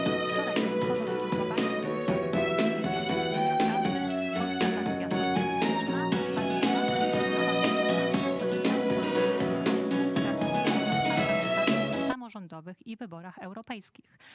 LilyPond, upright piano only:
<<
  \new Staff \with { instrumentName = "Upright piano" } { \time 4/4 \key b \major \tempo 4 = 119 <dis' fis' a' b'>8 <dis' fis' a' cis''>8 <dis' fis' a' b'>8 <dis' fis' a' cis''>8 <dis' fis' a' b'>8 <dis' fis' a' cis''>8 <dis' fis' a' cis''>8 <dis' fis' a' b'>8 | <e' fis' g' b'>8 <e' fis' g' b'>8 <e' fis' g' b'>8 <e' fis' g' cis''>8 <e' fis' g' b'>8 <e' fis' g' b'>8 <e' fis' g' cis''>8 <cis' fis' ais' cis''>8~ | <cis' fis' ais' cis''>8 <cis' fis' ais' cis''>8 <cis' fis' ais' cis''>8 <cis' fis' ais' dis''>8 <cis' fis' ais' cis''>8 <cis' fis' ais' cis''>8 <cis' fis' ais' cis''>8 <cis' fis' ais' cis''>8 | <cis' fis' b' cis''>8 <cis' fis' b' e''>8 <cis' fis' b' dis''>8 <cis' fis' b' dis''>8 <cis' fis' b' dis''>8 <cis' fis' b' cis''>8 <cis' fis' b' e''>8 <cis' fis' b' e''>8 |
<cis' fis' b' e''>8 <cis' fis' b' cis''>8 <cis' fis' b' dis''>8 <cis' fis' b' cis''>8 <cis' fis' b' cis''>8 <cis' fis' b' e''>8 <cis' fis' b' cis''>8 <cis' fis' b' cis''>8 | <e' gis' b' cis''>8 <e' gis' b' cis''>8 <e' gis' b' cis''>8 <e' gis' b' dis''>8 <e' gis' b' cis''>8 <e' gis' b' cis''>8 <e' gis' b' cis''>8 <e' gis' b' dis''>8 | }
  \new Staff \with { instrumentName = "Upright piano" } { \clef bass \time 4/4 \key b \major b,4. r2 r8 | e4. r2 r8 | r1 | b,4. r2 r8 |
b,4. r2 r8 | cis4. r2 r8 | }
>>